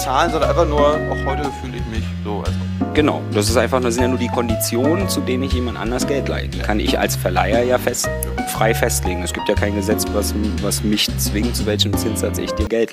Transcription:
0.00 0.41 A#1 medium
0.00 0.43 C#5 medium
0.00 0.29 F#5 medium
0.27 0.44 F5 medium
0.27 snare medium
0.42 0.92 C2 medium
0.42 0.80 C#5 medium
0.42 hi-hat pedal medium
0.42 ride medium
0.77 1.41 F#3 medium
0.77 1.41 A#3 medium
0.77 1.41 C#4 medium
0.77 0.93 D#5 medium
0.77 1.41 F5 medium
0.77 ride soft
0.93 1.42 C#2 medium
0.93 1.27 D#5 loud
0.93 ride medium
0.97 1.93 F#4 medium
1.29 1.44 F#5 medium
1.44 1.62 D#2 medium
1.44 1.84 G#5 medium
1.44 snare soft
1.44 hi-hat pedal medium
1.44 ride medium
1.62 1.78 C#2 medium
1.78 1.94 A#1 medium
1.78 kick medium
1.78 ride soft
1.95 2.44 F2 medium
1.95 ride medium
2.45 2.95 F#2 medium
2.45 hi-hat pedal medium
2.45 ride medium
2.80 3.44 G#3 medium
2.80 3.44 B3 medium
2.80 3.44 D4 medium
2.80 3.44 F4 medium
2.96 3.46 G#2 medium
2.96 ride medium
3.31 snare soft
3.47 3.97 F2 medium
3.47 hi-hat pedal medium
3.47 ride medium
3.82 ride soft
3.98 4.48 F#2 medium
3.98 4.48 E5 medium
3.98 4.34 A5 loud
3.98 ride medium
4.16 snare soft
4.33 4.48 G#5 medium
4.33 snare soft
4.49 4.98 G#2 medium
4.49 4.85 E5 medium
4.49 hi-hat pedal medium
4.49 ride medium
4.83 5.47 A3 medium
4.83 5.47 B3 medium
4.83 5.47 E4 medium
4.83 5.01 A4 medium
4.83 5.01 D#5 medium
4.83 ride soft
5.00 5.49 F#2 medium
5.00 5.98 A4 medium
5.00 5.82 C#5 medium
5.00 ride medium
5.50 5.69 E2 medium
5.50 hi-hat pedal medium
5.50 ride medium
5.67 5.84 C#2 medium
5.84 6.00 A1 medium
5.84 ride soft
6.00 6.50 C#2 medium
6.00 6.32 G#3 medium
6.00 6.32 B3 medium
6.00 6.33 D#4 medium
6.00 6.33 E4 medium
6.00 ride medium
6.52 7.01 B1 medium
6.52 hi-hat pedal soft
6.52 ride medium
6.86 7.01 G3 medium
6.86 7.01 A#3 medium
6.86 7.01 D4 medium
6.86 7.01 E4 medium
6.86 ride soft
7.02 7.52 C2 medium
7.02 ride medium
7.36 ride soft
7.52 7.85 G1 medium
7.52 7.84 G3 medium
7.52 7.84 A#3 medium
7.52 7.84 D4 medium
7.52 7.84 F#4 medium
7.52 hi-hat pedal medium
7.52 ride medium
7.88 muted upright bass stroke soft
7.88 ride soft
8.04 8.36 B1 medium
8.04 9.03 A#4 medium
8.04 8.12 D#5 medium
8.04 ride medium
8.38 8.85 F#5 loud
8.38 snare medium
8.38 ride medium
8.54 9.04 C#2 medium
8.54 hi-hat pedal medium
8.90 ride soft
9.05 9.37 D#2 medium
9.05 10.03 D#5 medium
9.05 9.41 G#5 loud
9.05 ride medium
9.39 9.87 A#5 loud
9.39 muted upright bass stroke soft
9.55 10.05 F2 medium
9.55 hi-hat pedal medium
9.55 ride medium
9.91 10.54 F#3 medium
9.91 10.54 A#3 medium
9.91 10.54 C#4 medium
9.91 10.54 F4 medium
9.91 ride soft
10.06 10.56 D#2 medium
10.06 ride medium
10.42 snare soft
10.57 10.90 C#2 medium
10.57 hi-hat pedal soft
10.57 ride medium
10.92 ride soft
11.07 11.57 C2 medium
11.07 snare soft
11.25 snare medium
11.42 snare medium
11.58 12.08 G2 medium
11.58 snare medium
11.58 hi-hat pedal medium
11.93 12.57 F2 medium
11.93 12.57 G3 medium
11.93 12.57 A3 medium
11.93 12.57 C4 medium
11.93 12.57 D4 medium
11.93 kick medium
11.93 crash medium
12.09 12.42 F2 medium
12.43 muted upright bass stroke soft
12.48 12.62 C5 medium
12.58 12.67 E2 medium
12.58 hi-hat pedal medium
12.58 ride medium

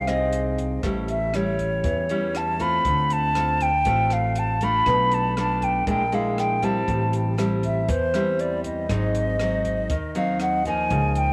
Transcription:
0.00 0.80 C2 medium
0.00 0.81 C3 medium
0.07 0.80 C4 medium
0.07 0.80 D#4 medium
0.07 0.80 G#4 medium
0.07 0.58 D#5 medium
0.07 cross-stick medium
0.07 closed hi-hat soft
0.33 closed hi-hat soft
0.58 kick soft
0.58 closed hi-hat soft
0.83 1.80 A1 medium
0.83 1.82 A2 soft
0.83 1.30 G3 medium
0.83 1.30 C#4 soft
0.83 1.30 E4 medium
0.83 kick medium
0.83 cross-stick medium
0.83 closed hi-hat soft
1.08 1.37 E5 medium
1.08 closed hi-hat soft
1.34 2.06 G3 medium
1.34 2.06 C#4 soft
1.34 2.06 E4 medium
1.34 2.38 C#5 medium
1.34 cross-stick medium
1.34 closed hi-hat soft
1.59 kick soft
1.59 closed hi-hat soft
1.84 2.81 E2 medium
1.84 2.83 E3 medium
1.84 kick medium
1.84 closed hi-hat medium
2.09 2.56 G3 medium
2.09 2.56 C#4 medium
2.09 2.56 E4 medium
2.09 closed hi-hat soft
2.35 2.63 A5 medium
2.35 cross-stick medium
2.35 closed hi-hat soft
2.59 3.31 A3 medium
2.59 3.31 C4 medium
2.59 3.32 F4 medium
2.59 3.14 B5 medium
2.59 kick soft
2.59 closed hi-hat soft
2.85 3.82 D2 medium
2.85 3.84 D3 medium
2.85 kick medium
2.85 closed hi-hat medium
3.10 3.64 A5 loud
3.10 closed hi-hat soft
3.35 3.68 A3 medium
3.35 3.68 C4 medium
3.35 3.69 F4 medium
3.35 cross-stick medium
3.35 closed hi-hat soft
3.60 4.15 G5 loud
3.60 kick soft
3.60 closed hi-hat soft
3.85 4.82 A1 medium
3.85 4.84 A2 soft
3.85 4.57 A3 medium
3.85 4.57 C4 medium
3.85 4.58 F4 medium
3.85 kick medium
3.85 closed hi-hat medium
4.10 4.40 F5 medium
4.10 cross-stick soft
4.10 closed hi-hat soft
4.35 4.65 A5 medium
4.35 closed hi-hat soft
4.61 5.33 A3 medium
4.61 5.33 D4 medium
4.61 5.34 F4 medium
4.61 5.16 B5 loud
4.61 kick soft
4.61 closed hi-hat soft
4.86 5.83 B1 medium
4.86 5.85 B2 medium
4.86 kick medium
4.86 cross-stick medium
4.86 closed hi-hat soft
5.11 5.38 A5 medium
5.11 closed hi-hat soft
5.37 5.85 A3 soft
5.37 5.86 D4 medium
5.37 5.86 F4 medium
5.37 5.65 A5 medium
5.37 cross-stick medium
5.37 closed hi-hat soft
5.62 5.88 G5 medium
5.62 kick soft
5.62 closed hi-hat soft
5.87 6.84 A#1 medium
5.87 6.85 A#2 medium
5.87 6.02 G#3 medium
5.87 6.02 D4 medium
5.87 6.03 E4 medium
5.87 6.16 G5 loud
5.87 kick medium
5.87 closed hi-hat medium
6.12 6.59 G#3 medium
6.12 6.59 D4 medium
6.12 6.59 E4 medium
6.12 6.41 F5 medium
6.12 closed hi-hat soft
6.38 6.66 G5 medium
6.38 cross-stick medium
6.38 closed hi-hat soft
6.62 7.34 G3 medium
6.62 7.34 C4 medium
6.62 7.35 E4 medium
6.62 7.14 A5 medium
6.62 kick soft
6.62 closed hi-hat soft
6.88 7.85 A1 medium
6.88 7.86 A2 medium
6.88 kick medium
6.88 closed hi-hat medium
7.13 closed hi-hat soft
7.38 7.88 G3 medium
7.38 7.88 C4 medium
7.38 7.89 E4 medium
7.38 cross-stick medium
7.38 closed hi-hat soft
7.63 7.91 E5 medium
7.63 kick soft
7.63 closed hi-hat soft
7.88 8.85 E2 medium
7.88 8.87 E3 medium
7.88 8.42 C5 medium
7.88 kick medium
7.88 closed hi-hat medium
8.14 8.85 G3 medium
8.14 8.86 C4 medium
8.14 8.86 E4 medium
8.14 cross-stick medium
8.14 closed hi-hat soft
8.39 8.64 D5 medium
8.39 closed hi-hat soft
8.64 10.11 D#5 medium
8.64 kick soft
8.64 closed hi-hat soft
8.89 9.86 G#1 medium
8.89 9.87 G#2 medium
8.89 9.36 F#3 soft
8.89 9.36 C4 medium
8.89 9.36 D#4 medium
8.89 kick soft
8.89 cross-stick medium
8.89 closed hi-hat medium
9.15 closed hi-hat soft
9.39 9.90 F#3 soft
9.39 9.90 C4 soft
9.39 9.90 D#4 medium
9.39 cross-stick medium
9.39 closed hi-hat soft
9.65 kick soft
9.65 closed hi-hat soft
9.90 10.86 D#2 medium
9.90 10.88 D#3 medium
9.90 kick medium
9.90 closed hi-hat medium
10.15 10.61 F#3 medium
10.15 10.62 C4 medium
10.15 10.62 D#4 medium
10.15 10.39 F5 medium
10.15 closed hi-hat soft
10.40 10.64 F#5 medium
10.40 cross-stick medium
10.40 closed hi-hat soft
10.65 11.32 F3 soft
10.65 11.32 A#3 medium
10.65 11.32 D#4 medium
10.65 11.19 G#5 medium
10.65 kick soft
10.65 closed hi-hat soft
10.90 11.32 C#2 medium
10.90 11.32 C#3 medium
10.90 kick soft
10.90 closed hi-hat soft
11.15 11.32 G5 medium
11.15 closed hi-hat soft

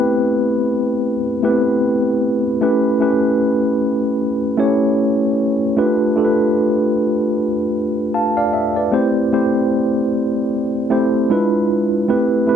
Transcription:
0.00 1.43 A3 medium
0.00 1.43 B3 medium
0.00 1.50 C4 medium
0.00 1.44 E4 medium
0.00 1.44 G4 medium
0.00 1.45 B4 medium
1.43 2.41 A3 medium
1.43 1.50 B3 medium
1.43 2.41 E4 medium
1.43 2.42 G4 medium
1.43 2.42 B4 loud
1.50 2.44 C4 medium
2.61 2.94 A3 medium
2.61 2.94 C#4 medium
2.61 2.95 E4 medium
2.61 2.95 G4 medium
2.61 2.95 B4 medium
3.00 4.29 A3 medium
3.00 4.30 C#4 medium
3.00 4.30 E4 medium
3.00 4.30 G4 medium
3.00 4.30 B4 medium
4.58 5.56 A3 loud
4.58 5.56 C#4 medium
4.58 5.57 E4 medium
4.58 5.57 G4 medium
4.58 5.57 C#5 loud
5.77 6.10 A3 medium
5.77 6.10 D4 medium
5.77 6.10 F4 medium
5.77 6.10 G4 medium
5.77 6.11 B4 loud
6.16 7.45 A3 medium
6.16 7.46 D4 medium
6.16 7.46 F4 medium
6.16 7.46 G4 medium
6.16 6.25 A4 medium
6.25 7.49 B4 medium
8.14 8.36 F5 medium
8.14 8.35 A5 medium
8.37 8.53 D5 medium
8.37 8.53 F5 medium
8.53 8.75 E5 medium
8.76 9.14 B4 medium
8.76 9.13 D5 medium
8.92 9.25 A3 medium
8.92 9.25 C4 medium
8.92 9.26 E4 medium
8.92 9.26 G4 medium
8.92 9.26 C5 loud
9.32 10.61 A3 medium
9.32 10.61 C4 medium
9.32 10.62 E4 medium
9.32 10.62 G4 medium
9.32 10.62 C5 medium
10.90 11.29 A3 medium
10.90 11.30 C4 medium
10.90 11.29 E4 medium
10.90 11.30 G4 medium
10.90 11.30 C5 medium
11.30 11.96 G#3 medium
11.30 11.96 D4 medium
11.30 11.96 E4 medium
11.30 11.96 F4 medium
11.30 11.97 B4 loud
12.08 12.41 A3 medium
12.08 12.41 C4 medium
12.08 12.42 E4 medium
12.08 12.42 G4 medium
12.08 12.42 B4 loud
12.47 12.55 A3 medium
12.47 12.55 C4 medium
12.47 12.55 E4 medium
12.47 12.55 G4 medium
12.47 12.55 B4 medium

